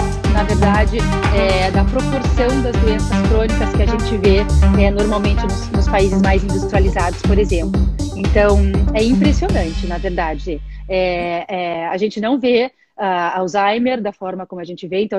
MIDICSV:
0, 0, Header, 1, 4, 480
1, 0, Start_track
1, 0, Key_signature, -2, "minor"
1, 0, Tempo, 500000
1, 1672, Time_signature, 4, 2, 24, 8
1, 11690, End_track
2, 0, Start_track
2, 0, Title_t, "Synth pluck"
2, 0, Program_c, 0, 84
2, 232, Note_on_c, 0, 55, 111
2, 264, Note_off_c, 0, 55, 0
2, 357, Note_on_c, 0, 63, 100
2, 387, Note_off_c, 0, 63, 0
2, 596, Note_on_c, 0, 55, 102
2, 646, Note_off_c, 0, 55, 0
2, 712, Note_on_c, 0, 55, 89
2, 766, Note_off_c, 0, 55, 0
2, 952, Note_on_c, 0, 63, 103
2, 1006, Note_off_c, 0, 63, 0
2, 1076, Note_on_c, 0, 67, 82
2, 1151, Note_off_c, 0, 67, 0
2, 1316, Note_on_c, 0, 57, 110
2, 1346, Note_off_c, 0, 57, 0
2, 1432, Note_on_c, 0, 67, 78
2, 1486, Note_off_c, 0, 67, 0
2, 1672, Note_on_c, 0, 55, 81
2, 1726, Note_off_c, 0, 55, 0
2, 1912, Note_on_c, 0, 62, 100
2, 1966, Note_off_c, 0, 62, 0
2, 2037, Note_on_c, 0, 67, 75
2, 2112, Note_off_c, 0, 67, 0
2, 2276, Note_on_c, 0, 58, 98
2, 2306, Note_off_c, 0, 58, 0
2, 2392, Note_on_c, 0, 67, 78
2, 2446, Note_off_c, 0, 67, 0
2, 2632, Note_on_c, 0, 55, 107
2, 2664, Note_off_c, 0, 55, 0
2, 2756, Note_on_c, 0, 62, 101
2, 2786, Note_off_c, 0, 62, 0
2, 2996, Note_on_c, 0, 55, 106
2, 3046, Note_off_c, 0, 55, 0
2, 3112, Note_on_c, 0, 55, 83
2, 3166, Note_off_c, 0, 55, 0
2, 3352, Note_on_c, 0, 62, 104
2, 3406, Note_off_c, 0, 62, 0
2, 3476, Note_on_c, 0, 67, 80
2, 3551, Note_off_c, 0, 67, 0
2, 3716, Note_on_c, 0, 58, 104
2, 3746, Note_off_c, 0, 58, 0
2, 3832, Note_on_c, 0, 67, 75
2, 3886, Note_off_c, 0, 67, 0
2, 4072, Note_on_c, 0, 55, 106
2, 4104, Note_off_c, 0, 55, 0
2, 4196, Note_on_c, 0, 62, 98
2, 4226, Note_off_c, 0, 62, 0
2, 4437, Note_on_c, 0, 55, 100
2, 4487, Note_off_c, 0, 55, 0
2, 4552, Note_on_c, 0, 55, 84
2, 4606, Note_off_c, 0, 55, 0
2, 4792, Note_on_c, 0, 62, 99
2, 4846, Note_off_c, 0, 62, 0
2, 4917, Note_on_c, 0, 67, 81
2, 4992, Note_off_c, 0, 67, 0
2, 5157, Note_on_c, 0, 58, 107
2, 5187, Note_off_c, 0, 58, 0
2, 5272, Note_on_c, 0, 67, 76
2, 5326, Note_off_c, 0, 67, 0
2, 5512, Note_on_c, 0, 55, 100
2, 5544, Note_off_c, 0, 55, 0
2, 5636, Note_on_c, 0, 62, 106
2, 5666, Note_off_c, 0, 62, 0
2, 5876, Note_on_c, 0, 55, 98
2, 5926, Note_off_c, 0, 55, 0
2, 5992, Note_on_c, 0, 55, 83
2, 6046, Note_off_c, 0, 55, 0
2, 6232, Note_on_c, 0, 62, 103
2, 6286, Note_off_c, 0, 62, 0
2, 6357, Note_on_c, 0, 67, 77
2, 6432, Note_off_c, 0, 67, 0
2, 6596, Note_on_c, 0, 58, 98
2, 6626, Note_off_c, 0, 58, 0
2, 6712, Note_on_c, 0, 67, 74
2, 6766, Note_off_c, 0, 67, 0
2, 6952, Note_on_c, 0, 55, 99
2, 6984, Note_off_c, 0, 55, 0
2, 7077, Note_on_c, 0, 62, 101
2, 7107, Note_off_c, 0, 62, 0
2, 7316, Note_on_c, 0, 55, 98
2, 7366, Note_off_c, 0, 55, 0
2, 7432, Note_on_c, 0, 55, 84
2, 7486, Note_off_c, 0, 55, 0
2, 7672, Note_on_c, 0, 62, 98
2, 7726, Note_off_c, 0, 62, 0
2, 7796, Note_on_c, 0, 67, 75
2, 7871, Note_off_c, 0, 67, 0
2, 8036, Note_on_c, 0, 58, 98
2, 8066, Note_off_c, 0, 58, 0
2, 8152, Note_on_c, 0, 67, 77
2, 8206, Note_off_c, 0, 67, 0
2, 8392, Note_on_c, 0, 55, 104
2, 8424, Note_off_c, 0, 55, 0
2, 8517, Note_on_c, 0, 62, 106
2, 8547, Note_off_c, 0, 62, 0
2, 8756, Note_on_c, 0, 55, 99
2, 8806, Note_off_c, 0, 55, 0
2, 8872, Note_on_c, 0, 55, 81
2, 8926, Note_off_c, 0, 55, 0
2, 9112, Note_on_c, 0, 55, 93
2, 9559, Note_off_c, 0, 55, 0
2, 11690, End_track
3, 0, Start_track
3, 0, Title_t, "Analog synth bass"
3, 0, Program_c, 1, 38
3, 0, Note_on_c, 1, 31, 87
3, 165, Note_off_c, 1, 31, 0
3, 472, Note_on_c, 1, 38, 92
3, 645, Note_off_c, 1, 38, 0
3, 952, Note_on_c, 1, 31, 102
3, 1125, Note_off_c, 1, 31, 0
3, 1432, Note_on_c, 1, 31, 101
3, 1605, Note_off_c, 1, 31, 0
3, 1912, Note_on_c, 1, 31, 101
3, 2085, Note_off_c, 1, 31, 0
3, 2392, Note_on_c, 1, 34, 88
3, 2565, Note_off_c, 1, 34, 0
3, 2872, Note_on_c, 1, 31, 81
3, 3045, Note_off_c, 1, 31, 0
3, 3352, Note_on_c, 1, 33, 94
3, 3525, Note_off_c, 1, 33, 0
3, 3832, Note_on_c, 1, 31, 81
3, 4005, Note_off_c, 1, 31, 0
3, 4312, Note_on_c, 1, 38, 94
3, 4485, Note_off_c, 1, 38, 0
3, 4792, Note_on_c, 1, 31, 88
3, 4965, Note_off_c, 1, 31, 0
3, 5272, Note_on_c, 1, 31, 80
3, 5445, Note_off_c, 1, 31, 0
3, 5752, Note_on_c, 1, 31, 104
3, 5925, Note_off_c, 1, 31, 0
3, 6232, Note_on_c, 1, 34, 88
3, 6405, Note_off_c, 1, 34, 0
3, 6713, Note_on_c, 1, 31, 82
3, 6885, Note_off_c, 1, 31, 0
3, 7192, Note_on_c, 1, 33, 91
3, 7365, Note_off_c, 1, 33, 0
3, 7672, Note_on_c, 1, 31, 82
3, 7845, Note_off_c, 1, 31, 0
3, 8152, Note_on_c, 1, 38, 90
3, 8325, Note_off_c, 1, 38, 0
3, 8632, Note_on_c, 1, 29, 82
3, 8805, Note_off_c, 1, 29, 0
3, 9112, Note_on_c, 1, 31, 90
3, 10753, Note_off_c, 1, 31, 0
3, 11690, End_track
4, 0, Start_track
4, 0, Title_t, "Drums"
4, 117, Note_on_c, 9, 42, 50
4, 213, Note_off_c, 9, 42, 0
4, 232, Note_on_c, 9, 36, 122
4, 232, Note_on_c, 9, 42, 73
4, 232, Note_on_c, 9, 51, 67
4, 233, Note_on_c, 9, 38, 110
4, 241, Note_on_c, 9, 54, 85
4, 328, Note_off_c, 9, 36, 0
4, 328, Note_off_c, 9, 42, 0
4, 328, Note_off_c, 9, 51, 0
4, 329, Note_off_c, 9, 38, 0
4, 337, Note_off_c, 9, 54, 0
4, 357, Note_on_c, 9, 42, 45
4, 358, Note_on_c, 9, 38, 39
4, 453, Note_off_c, 9, 42, 0
4, 454, Note_off_c, 9, 38, 0
4, 471, Note_on_c, 9, 54, 79
4, 472, Note_on_c, 9, 45, 98
4, 472, Note_on_c, 9, 46, 105
4, 567, Note_off_c, 9, 54, 0
4, 568, Note_off_c, 9, 45, 0
4, 568, Note_off_c, 9, 46, 0
4, 597, Note_on_c, 9, 42, 49
4, 597, Note_on_c, 9, 77, 54
4, 693, Note_off_c, 9, 42, 0
4, 693, Note_off_c, 9, 77, 0
4, 712, Note_on_c, 9, 36, 118
4, 713, Note_on_c, 9, 42, 70
4, 713, Note_on_c, 9, 51, 67
4, 713, Note_on_c, 9, 54, 83
4, 808, Note_off_c, 9, 36, 0
4, 809, Note_off_c, 9, 42, 0
4, 809, Note_off_c, 9, 51, 0
4, 809, Note_off_c, 9, 54, 0
4, 837, Note_on_c, 9, 42, 50
4, 933, Note_off_c, 9, 42, 0
4, 945, Note_on_c, 9, 54, 64
4, 946, Note_on_c, 9, 38, 55
4, 952, Note_on_c, 9, 46, 104
4, 1041, Note_off_c, 9, 54, 0
4, 1042, Note_off_c, 9, 38, 0
4, 1048, Note_off_c, 9, 46, 0
4, 1072, Note_on_c, 9, 38, 49
4, 1077, Note_on_c, 9, 42, 49
4, 1168, Note_off_c, 9, 38, 0
4, 1173, Note_off_c, 9, 42, 0
4, 1187, Note_on_c, 9, 38, 122
4, 1192, Note_on_c, 9, 36, 117
4, 1193, Note_on_c, 9, 39, 127
4, 1193, Note_on_c, 9, 42, 74
4, 1193, Note_on_c, 9, 45, 97
4, 1193, Note_on_c, 9, 51, 69
4, 1193, Note_on_c, 9, 54, 97
4, 1193, Note_on_c, 9, 77, 53
4, 1283, Note_off_c, 9, 38, 0
4, 1288, Note_off_c, 9, 36, 0
4, 1289, Note_off_c, 9, 39, 0
4, 1289, Note_off_c, 9, 42, 0
4, 1289, Note_off_c, 9, 45, 0
4, 1289, Note_off_c, 9, 51, 0
4, 1289, Note_off_c, 9, 54, 0
4, 1289, Note_off_c, 9, 77, 0
4, 1317, Note_on_c, 9, 42, 49
4, 1321, Note_off_c, 9, 42, 0
4, 1321, Note_on_c, 9, 42, 43
4, 1417, Note_off_c, 9, 42, 0
4, 1431, Note_on_c, 9, 54, 73
4, 1432, Note_on_c, 9, 46, 98
4, 1433, Note_on_c, 9, 38, 118
4, 1527, Note_off_c, 9, 54, 0
4, 1528, Note_off_c, 9, 46, 0
4, 1529, Note_off_c, 9, 38, 0
4, 1551, Note_on_c, 9, 54, 87
4, 1557, Note_on_c, 9, 42, 48
4, 1560, Note_on_c, 9, 38, 99
4, 1647, Note_off_c, 9, 54, 0
4, 1653, Note_off_c, 9, 42, 0
4, 1656, Note_off_c, 9, 38, 0
4, 1669, Note_on_c, 9, 54, 91
4, 1672, Note_on_c, 9, 36, 119
4, 1765, Note_off_c, 9, 54, 0
4, 1768, Note_off_c, 9, 36, 0
4, 1799, Note_on_c, 9, 38, 41
4, 1895, Note_off_c, 9, 38, 0
4, 1909, Note_on_c, 9, 54, 69
4, 1913, Note_on_c, 9, 46, 103
4, 2005, Note_off_c, 9, 54, 0
4, 2009, Note_off_c, 9, 46, 0
4, 2151, Note_on_c, 9, 38, 113
4, 2152, Note_on_c, 9, 36, 115
4, 2156, Note_on_c, 9, 54, 82
4, 2247, Note_off_c, 9, 38, 0
4, 2248, Note_off_c, 9, 36, 0
4, 2252, Note_off_c, 9, 54, 0
4, 2275, Note_on_c, 9, 38, 43
4, 2371, Note_off_c, 9, 38, 0
4, 2389, Note_on_c, 9, 54, 74
4, 2393, Note_on_c, 9, 46, 107
4, 2485, Note_off_c, 9, 54, 0
4, 2489, Note_off_c, 9, 46, 0
4, 2628, Note_on_c, 9, 46, 78
4, 2632, Note_on_c, 9, 36, 116
4, 2724, Note_off_c, 9, 46, 0
4, 2728, Note_off_c, 9, 36, 0
4, 2756, Note_on_c, 9, 42, 44
4, 2852, Note_off_c, 9, 42, 0
4, 2866, Note_on_c, 9, 54, 64
4, 2872, Note_on_c, 9, 46, 108
4, 2962, Note_off_c, 9, 54, 0
4, 2968, Note_off_c, 9, 46, 0
4, 2995, Note_on_c, 9, 38, 48
4, 3091, Note_off_c, 9, 38, 0
4, 3112, Note_on_c, 9, 36, 121
4, 3113, Note_on_c, 9, 38, 116
4, 3114, Note_on_c, 9, 54, 82
4, 3208, Note_off_c, 9, 36, 0
4, 3209, Note_off_c, 9, 38, 0
4, 3210, Note_off_c, 9, 54, 0
4, 3348, Note_on_c, 9, 54, 70
4, 3352, Note_on_c, 9, 46, 98
4, 3444, Note_off_c, 9, 54, 0
4, 3448, Note_off_c, 9, 46, 0
4, 3592, Note_on_c, 9, 36, 116
4, 3595, Note_on_c, 9, 54, 88
4, 3688, Note_off_c, 9, 36, 0
4, 3691, Note_off_c, 9, 54, 0
4, 3832, Note_on_c, 9, 46, 102
4, 3836, Note_on_c, 9, 54, 66
4, 3928, Note_off_c, 9, 46, 0
4, 3932, Note_off_c, 9, 54, 0
4, 4069, Note_on_c, 9, 54, 91
4, 4072, Note_on_c, 9, 36, 123
4, 4074, Note_on_c, 9, 38, 122
4, 4165, Note_off_c, 9, 54, 0
4, 4168, Note_off_c, 9, 36, 0
4, 4170, Note_off_c, 9, 38, 0
4, 4194, Note_on_c, 9, 38, 51
4, 4290, Note_off_c, 9, 38, 0
4, 4312, Note_on_c, 9, 46, 111
4, 4314, Note_on_c, 9, 54, 75
4, 4408, Note_off_c, 9, 46, 0
4, 4410, Note_off_c, 9, 54, 0
4, 4550, Note_on_c, 9, 54, 88
4, 4552, Note_on_c, 9, 36, 117
4, 4646, Note_off_c, 9, 54, 0
4, 4648, Note_off_c, 9, 36, 0
4, 4789, Note_on_c, 9, 54, 62
4, 4792, Note_on_c, 9, 46, 113
4, 4794, Note_on_c, 9, 38, 50
4, 4885, Note_off_c, 9, 54, 0
4, 4888, Note_off_c, 9, 46, 0
4, 4890, Note_off_c, 9, 38, 0
4, 4921, Note_on_c, 9, 38, 41
4, 5017, Note_off_c, 9, 38, 0
4, 5030, Note_on_c, 9, 54, 93
4, 5032, Note_on_c, 9, 36, 123
4, 5032, Note_on_c, 9, 38, 118
4, 5126, Note_off_c, 9, 54, 0
4, 5128, Note_off_c, 9, 36, 0
4, 5128, Note_off_c, 9, 38, 0
4, 5156, Note_on_c, 9, 42, 38
4, 5252, Note_off_c, 9, 42, 0
4, 5272, Note_on_c, 9, 46, 105
4, 5274, Note_on_c, 9, 54, 67
4, 5368, Note_off_c, 9, 46, 0
4, 5370, Note_off_c, 9, 54, 0
4, 5393, Note_on_c, 9, 38, 38
4, 5489, Note_off_c, 9, 38, 0
4, 5512, Note_on_c, 9, 36, 120
4, 5512, Note_on_c, 9, 54, 96
4, 5608, Note_off_c, 9, 36, 0
4, 5608, Note_off_c, 9, 54, 0
4, 5638, Note_on_c, 9, 38, 33
4, 5734, Note_off_c, 9, 38, 0
4, 5744, Note_on_c, 9, 54, 65
4, 5752, Note_on_c, 9, 46, 113
4, 5840, Note_off_c, 9, 54, 0
4, 5848, Note_off_c, 9, 46, 0
4, 5988, Note_on_c, 9, 38, 110
4, 5988, Note_on_c, 9, 54, 84
4, 5992, Note_on_c, 9, 36, 115
4, 6084, Note_off_c, 9, 38, 0
4, 6084, Note_off_c, 9, 54, 0
4, 6088, Note_off_c, 9, 36, 0
4, 6118, Note_on_c, 9, 38, 46
4, 6214, Note_off_c, 9, 38, 0
4, 6224, Note_on_c, 9, 54, 69
4, 6232, Note_on_c, 9, 46, 112
4, 6320, Note_off_c, 9, 54, 0
4, 6328, Note_off_c, 9, 46, 0
4, 6470, Note_on_c, 9, 46, 80
4, 6472, Note_on_c, 9, 36, 121
4, 6566, Note_off_c, 9, 46, 0
4, 6568, Note_off_c, 9, 36, 0
4, 6594, Note_on_c, 9, 42, 47
4, 6690, Note_off_c, 9, 42, 0
4, 6710, Note_on_c, 9, 54, 62
4, 6712, Note_on_c, 9, 46, 113
4, 6806, Note_off_c, 9, 54, 0
4, 6808, Note_off_c, 9, 46, 0
4, 6841, Note_on_c, 9, 38, 56
4, 6937, Note_off_c, 9, 38, 0
4, 6946, Note_on_c, 9, 54, 77
4, 6948, Note_on_c, 9, 38, 105
4, 6952, Note_on_c, 9, 36, 123
4, 7042, Note_off_c, 9, 54, 0
4, 7044, Note_off_c, 9, 38, 0
4, 7048, Note_off_c, 9, 36, 0
4, 7193, Note_on_c, 9, 46, 102
4, 7194, Note_on_c, 9, 54, 73
4, 7289, Note_off_c, 9, 46, 0
4, 7290, Note_off_c, 9, 54, 0
4, 7432, Note_on_c, 9, 36, 117
4, 7435, Note_on_c, 9, 54, 81
4, 7528, Note_off_c, 9, 36, 0
4, 7531, Note_off_c, 9, 54, 0
4, 7672, Note_on_c, 9, 46, 105
4, 7675, Note_on_c, 9, 54, 71
4, 7768, Note_off_c, 9, 46, 0
4, 7771, Note_off_c, 9, 54, 0
4, 7909, Note_on_c, 9, 54, 85
4, 7912, Note_on_c, 9, 36, 116
4, 7916, Note_on_c, 9, 38, 115
4, 8005, Note_off_c, 9, 54, 0
4, 8008, Note_off_c, 9, 36, 0
4, 8012, Note_off_c, 9, 38, 0
4, 8037, Note_on_c, 9, 38, 46
4, 8133, Note_off_c, 9, 38, 0
4, 8152, Note_on_c, 9, 46, 112
4, 8156, Note_on_c, 9, 54, 75
4, 8248, Note_off_c, 9, 46, 0
4, 8252, Note_off_c, 9, 54, 0
4, 8392, Note_on_c, 9, 36, 117
4, 8393, Note_on_c, 9, 54, 86
4, 8488, Note_off_c, 9, 36, 0
4, 8489, Note_off_c, 9, 54, 0
4, 8630, Note_on_c, 9, 38, 52
4, 8632, Note_on_c, 9, 46, 110
4, 8634, Note_on_c, 9, 54, 60
4, 8726, Note_off_c, 9, 38, 0
4, 8728, Note_off_c, 9, 46, 0
4, 8730, Note_off_c, 9, 54, 0
4, 8764, Note_on_c, 9, 38, 41
4, 8860, Note_off_c, 9, 38, 0
4, 8872, Note_on_c, 9, 36, 119
4, 8874, Note_on_c, 9, 38, 119
4, 8875, Note_on_c, 9, 54, 90
4, 8968, Note_off_c, 9, 36, 0
4, 8970, Note_off_c, 9, 38, 0
4, 8971, Note_off_c, 9, 54, 0
4, 8995, Note_on_c, 9, 42, 36
4, 9091, Note_off_c, 9, 42, 0
4, 9112, Note_on_c, 9, 36, 113
4, 9112, Note_on_c, 9, 49, 82
4, 9208, Note_off_c, 9, 36, 0
4, 9208, Note_off_c, 9, 49, 0
4, 11690, End_track
0, 0, End_of_file